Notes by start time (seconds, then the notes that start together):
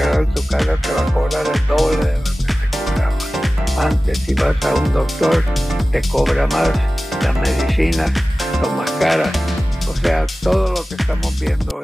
Already playing: C2
0.03 D4 F4 G4 A#4 E5, shaker
0.13 kick, shaker
0.27 C2
0.37 open hi-hat, shaker
0.50 C2, shaker
0.60 kick, clap, shaker
0.84 D3 C4 D4 F4 A4 C5, clap, open hi-hat, shaker
0.97 D2 D3 C4 D4 F4 A4 C5, shaker
1.07 D3 C4 D4 F4 A4 D5, kick, shaker
1.31 open hi-hat, shaker
1.45 D3 C4 D4 F4 A4 C5, shaker
1.55 kick, clap, shaker
1.68 D3 C4 D4 F4 A4 D5
1.78 F1, open hi-hat, shaker
1.92 F3 C4 D4 F4 A4 D5, shaker
2.01 kick, tambourine, shaker
2.15 F1, tambourine
2.25 open hi-hat, tambourine, high conga, shaker
2.39 F1, tambourine, shaker
2.49 kick, clap, tambourine, shaker
2.73 G3 D4 F4 G4 A#4 D5, open hi-hat, tambourine, shaker
2.86 G1 G3 D4 F4 G4 A#4 D5, tambourine, high conga, shaker
2.96 G3 F4 G4 A#4 E5, kick, tambourine, shaker
3.10 tambourine
3.20 open hi-hat, tambourine, shaker
3.33 G3 D4 F4 G4 A#4 C5, tambourine, high conga, shaker
3.44 kick, clap, tambourine, shaker
3.57 G3 D4 F4 G4 A#4 E5, high conga
3.67 C2, open hi-hat, tambourine, shaker
3.81 D4 F4 G4 A#4 E5, tambourine, shaker
3.90 kick, tambourine, shaker
4.04 C2, tambourine
4.14 open hi-hat, tambourine, high conga, shaker
4.28 C2, tambourine, shaker
4.38 kick, clap, tambourine, shaker
4.62 D3 C4 D4 F4 A4 C5, open hi-hat, tambourine, shaker
4.75 D2 D3 C4 D4 F4 A4 C5, tambourine, high conga, shaker
4.85 D3 C4 D4 F4 A4 D5, kick, tambourine, shaker
5.00 tambourine
5.09 open hi-hat, tambourine, shaker
5.23 D3 C4 D4 F4 A4 C5, tambourine, high conga, shaker
5.32 kick, clap, tambourine, shaker
5.46 D3 C4 D4 F4 A4 D5, high conga
5.56 F1, open hi-hat, tambourine, shaker
5.69 F3 C4 D4 F4 A4 D5, tambourine, shaker
5.79 kick, tambourine, shaker
5.93 F1, tambourine
6.03 open hi-hat, tambourine, high conga, shaker
6.17 F1, tambourine, shaker
6.27 kick, clap, tambourine, shaker
6.51 G3 D4 F4 G4 A#4 D5, open hi-hat, tambourine, shaker
6.64 G1 G3 D4 F4 G4 A#4 D5, tambourine, high conga, shaker
6.74 G3 F4 G4 A#4 E5, kick, tambourine, shaker
6.88 tambourine
6.98 open hi-hat, tambourine, shaker
7.12 G3 D4 F4 G4 A#4 C5, tambourine, high conga, shaker
7.21 kick, clap, tambourine, shaker
7.35 G3 D4 F4 G4 A#4 E5, high conga
7.45 C2, open hi-hat, tambourine, shaker
7.59 D4 F4 G4 A#4 E5, tambourine, shaker
7.69 kick, tambourine, shaker
7.82 C2, tambourine
7.92 open hi-hat, tambourine, high conga, shaker
8.06 C2, tambourine, shaker
8.16 kick, clap, tambourine, shaker
8.30 tambourine
8.39 D3 C4 D4 F4 A4 C5, clap, open hi-hat, tambourine, shaker
8.53 D2 D3 C4 D4 F4 A4 C5, tambourine, high conga, shaker
8.63 D3 C4 D4 F4 A4 D5, tambourine, shaker
8.77 tambourine
8.87 D3 C4 D4 F4 A4 D5, open hi-hat, tambourine, shaker
9.00 tambourine, high conga, shaker
9.11 clap, tambourine, shaker
9.24 snare, tambourine, high conga
9.34 D2 F3 C4 E4 F4 A4 D5, snare, open hi-hat, tambourine, shaker
9.48 snare, tambourine, shaker
9.58 kick, tambourine, shaker
9.71 F1, tambourine, shaker
9.81 open hi-hat, tambourine, high conga, shaker
9.95 F1, tambourine, shaker
10.05 kick, clap, tambourine, shaker
10.29 open hi-hat, tambourine, shaker
10.42 G1, tambourine, high conga, shaker
10.52 kick, tambourine, shaker
10.66 tambourine, shaker
10.76 open hi-hat, tambourine, shaker
10.90 tambourine, high conga, shaker
10.99 kick, clap, tambourine, shaker
11.13 high conga
11.23 C2, open hi-hat, tambourine, shaker
11.37 tambourine, shaker
11.46 kick, tambourine, shaker
11.60 C2, kick, tambourine, shaker